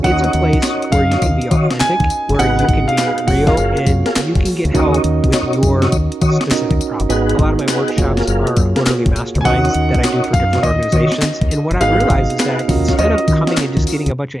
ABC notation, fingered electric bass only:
X:1
M:4/4
L:1/16
Q:"Swing 16ths" 1/4=102
K:Ebm
V:1 name="Fingered electric bass" clef=bass
E,,2 E,, z3 G,,2 E,, z E, z2 E,, z =G,,, | A,,,2 A,,, z3 G,,,2 G,,, z G,, z2 G,,, z =D,, | E,,2 E,, z3 G,,2 E,, z E, z2 E,, z =G,,, | A,,,2 A,,, z3 G,,,2 G,,, z G,, z2 G,,, z =D,, |
E,,2 E,, z3 G,,2 E,, z E, z2 E,, z =G,,, | A,,,2 A,,, z3 E,,2 E,, z E, z2 E,, z =D,, |]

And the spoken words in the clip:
It's a place where you can be authentic, where you can be real, and you can get help with your specific problem. A lot of my workshops are quarterly masterminds that I do for different organizations. And what I've realized is that instead of coming and just getting a bunch of